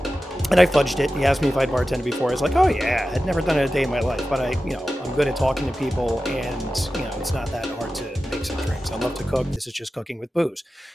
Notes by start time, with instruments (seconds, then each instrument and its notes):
Already playing: wobble bass F#1, ambient pad F#4 A4 C#5
0.05 snare, closed hi-hat, ride
0.14 kick, cross-stick, ride
0.22 snare, closed hi-hat, ride, shaker
0.31 snare, ride
0.39 wobble bass F#1, kick, closed hi-hat, ride
0.48 snare
0.57 kick, closed hi-hat, ride, shaker
0.65 snare, closed hi-hat, shaker
0.74 snare, closed hi-hat, ride
0.91 wobble bass F#1, snare, closed hi-hat, ride, shaker
1.00 shaker
1.08 closed hi-hat, ride
1.17 snare
1.26 kick, closed hi-hat, open hi-hat, shaker
1.34 cross-stick, snare, closed hi-hat
1.43 wobble bass F#1, snare, closed hi-hat, ride
1.51 cross-stick, snare
1.60 snare, closed hi-hat, ride, shaker
1.69 cross-stick, snare
1.77 kick, closed hi-hat, ride
1.95 snare, closed hi-hat, ride, shaker
2.03 snare, closed hi-hat, shaker
2.12 snare, closed hi-hat, ride
2.20 cross-stick
2.29 wobble bass F#1, closed hi-hat, ride, shaker
2.38 snare, shaker
2.46 wobble bass C#2, cross-stick, closed hi-hat, ride
2.63 kick, closed hi-hat, ride, shaker
2.72 closed hi-hat, shaker
2.81 wobble bass F#1, snare, closed hi-hat, ride
2.89 kick, cross-stick, ride
2.98 closed hi-hat, ride, shaker
3.07 snare
3.15 wobble bass F#1, kick, closed hi-hat, ride
3.24 snare
3.32 kick, closed hi-hat, ride, shaker
3.41 snare, closed hi-hat, shaker
3.50 snare, closed hi-hat, ride
3.67 wobble bass F#1, snare, closed hi-hat, ride, shaker
3.76 shaker
3.84 closed hi-hat, ride
3.93 snare
4.01 kick, closed hi-hat, open hi-hat, shaker
4.10 cross-stick, snare, closed hi-hat
4.19 wobble bass F#1, snare, closed hi-hat, ride
4.27 cross-stick, snare
4.36 snare, closed hi-hat, ride, shaker
4.44 cross-stick, snare
4.53 kick, closed hi-hat, ride
4.70 snare, closed hi-hat, ride, shaker
4.79 snare, closed hi-hat, shaker
4.88 snare, closed hi-hat, ride
4.96 cross-stick
5.05 wobble bass F#1, closed hi-hat, ride, shaker
5.13 snare, shaker
5.22 wobble bass F#1, cross-stick, closed hi-hat, ride
5.39 kick, closed hi-hat, ride, shaker
5.48 closed hi-hat, shaker
5.57 snare, closed hi-hat, ride
5.65 kick, cross-stick, ride
5.74 snare, closed hi-hat, ride, shaker
5.83 snare, ride
5.91 wobble bass F#1, kick, closed hi-hat, ride
6.00 snare
6.08 kick, closed hi-hat, ride, shaker
6.17 snare, closed hi-hat, shaker
6.26 snare, closed hi-hat, ride
6.43 wobble bass F#1, snare, closed hi-hat, ride, shaker
6.51 snare, ride, shaker
6.60 closed hi-hat, ride
6.77 kick, closed hi-hat, open hi-hat, shaker
6.86 cross-stick, snare, closed hi-hat
6.95 wobble bass F#1, snare, closed hi-hat, ride
7.03 cross-stick, snare
7.12 snare, closed hi-hat, ride, shaker
7.20 cross-stick, snare
7.29 kick, closed hi-hat, ride
7.46 kick, snare, closed hi-hat, ride, shaker
7.55 closed hi-hat, shaker
7.64 snare, closed hi-hat, ride
7.72 cross-stick
7.81 wobble bass F#1, closed hi-hat, ride, shaker
7.89 snare, closed hi-hat, shaker
7.98 cross-stick, snare, closed hi-hat, ride
8.15 kick, snare, closed hi-hat, ride, shaker
8.24 snare, closed hi-hat, ride, shaker
8.32 snare, closed hi-hat
8.41 kick, cross-stick, snare, ride
8.50 wobble bass C#2, snare, closed hi-hat, ride, shaker
8.58 snare
8.67 wobble bass F#1, kick, closed hi-hat, crash, ride
8.76 snare
8.84 kick, closed hi-hat, ride, shaker
8.93 snare, closed hi-hat, shaker
9.01 snare, closed hi-hat, ride
9.19 fm bass F#1, snare, closed hi-hat, ride, shaker
9.27 shaker
9.36 closed hi-hat, ride
9.45 snare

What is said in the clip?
and I fudged it. He asked me if I'd bartended before. I was like, "Oh yeah, I'd never done it a day in my life, but I, you know, I'm good at talking to people, and you know, it's not that hard to make some drinks. I love to cook. This is just cooking with booze."